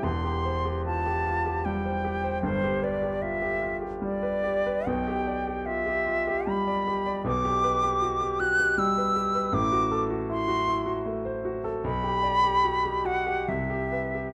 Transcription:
X:1
M:3/4
L:1/16
Q:1/4=76
K:Gmix
V:1 name="Flute"
c'4 a4 g4 | c2 d2 e2 z2 d4 | g4 e4 b4 | [K:G] d'6 f'2 e'4 |
d'2 z2 c'4 z4 | b6 f2 e4 |]
V:2 name="Grand piano"
[E,,,E,,] G c G F G F G G, c G c | [G,,,G,,] G B G F G F G G, B G B | [B,,,B,,] G d G F G F G G, d G d | [K:G] [B,,,B,,] G B G F G F G G, B G B |
[A,,,A,,] F A F E F E F A, c F A | B,,, G d G F G F G C,, G B G |]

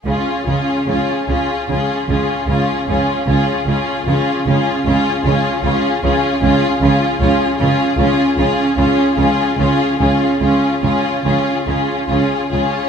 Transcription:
X:1
M:4/4
L:1/8
Q:1/4=76
K:Db
V:1 name="Violin section"
A A A A A A A A | A A A A A A A A | A A A A A A A A | A A A A A A A [Ad] |]
V:2 name="Violin section"
F F F F F F F F | F F F F F F F F | F F F F F F F F | F F F F F F F F |]
V:3 name="Viola section"
D D D D D D D D | D D D D D D D D | D D D D D D D D | D D D D D D D D |]
V:4 name="Cello section" clef=bass
D, D, D, D, D, D, D, D, | D, D, D, D, D, D, D, D, | D, D, D, D, D, D, D, D, | D, D, D, D, D, D, D, D, |]
V:5 name="Double bass section" clef=bass
D,, D,, D,, D,, D,, D,, D,, D,, | D,, D,, D,, D,, D,, D,, D,, D,, | D,, D,, D,, D,, D,, D,, D,, D,, | D,, D,, D,, D,, D,, D,, D,, D,, |]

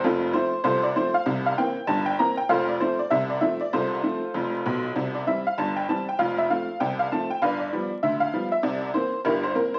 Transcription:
X:1
M:2/4
L:1/16
Q:"Swing 16ths" 1/4=98
K:F
V:1 name="Honky-tonk piano"
[CFA]2 c2 [FAc] d c f | z f g2 a g b g | [Acf] d c d e d e d | [FAc]8- |
[FAc] d e f a g a g | f e f2 g f a g | [=Bdf] d3 e f2 e | d2 c2 [EGB] c B c |]
V:2 name="Honky-tonk piano" clef=bass
[F,,,F,,]2 [F,A,C]2 [C,,C,]2 [F,A,C]2 | [C,,C,]2 [E,B,C]2 [G,,,G,,]2 [E,B,C]2 | [F,,,F,,]2 [F,A,C]2 [C,,C,]2 [F,A,C]2 | [C,,C,]2 [F,A,C]2 [F,,,F,,]2 [=B,,,=B,,]2 |
[C,,C,]2 [E,G,C]2 [G,,,G,,]2 [E,G,C]2 | [F,,,F,,]2 [F,A,C]2 [C,,C,]2 [F,A,C]2 | [G,,,G,,]2 [F,G,=B,]2 [D,,D,]2 [F,G,B,]2 | [C,,C,]2 [E,B,C]2 [G,,,G,,]2 [E,B,C]2 |]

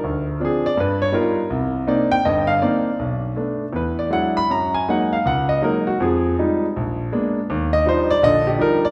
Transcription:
X:1
M:4/4
L:1/8
Q:"Swing" 1/4=162
K:Eb
V:1 name="Grand piano"
B z A d =B _d ^A2- | ^A z d g e f d2- | d z3 =B d ^f =b | b a _g f g e B _G |
A2 z6 | z e c d e G B d |]
V:2 name="Grand piano" clef=bass
D,,2 [F,CD] z G,,2 [G,=B,^DF] z | C,,2 [B,CDE] z [G,,,G,,]2 [B,CDE] z | =B,,,2 [=A,=B,D] z =E,,2 [^F,^G,D=E] z | _G,,2 [_G,A,B,E] z _D,,2 [G,A,B,E] z |
[F,,F,]2 [F,G,A,E] z B,,,2 [A,B,_CD] z | E,,2 [F,G,DE] z [B,,,D,]2 [F,G,DE] z |]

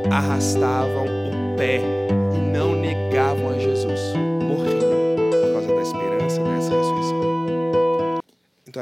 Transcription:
X:1
M:4/4
L:1/16
Q:"Swing 16ths" 1/4=117
K:G
V:1 name="Steel-string acoustic guitar"
[G,,B,DG]2 B,2 G2 D2 G2 B,2 G2 D2 | G,,2 B,2 G2 D2 G2 B,2 G2 D2 | E,2 B,2 A B E2 A B B,2 B2 E2 | E,2 B,2 B2 E2 B2 B,2 B2 E2 |]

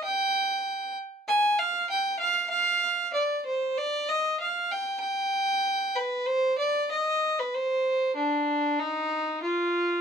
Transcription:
X:1
M:2/4
L:1/16
Q:1/4=96
K:Gphr
V:1 name="Fiddle"
g6 z2 | a2 f2 g2 f2 | f4 d2 c2 | d2 e2 f2 g2 |
g6 =B2 | c2 d2 e3 =B | c4 D4 | [K:Fdor] E4 F4 |]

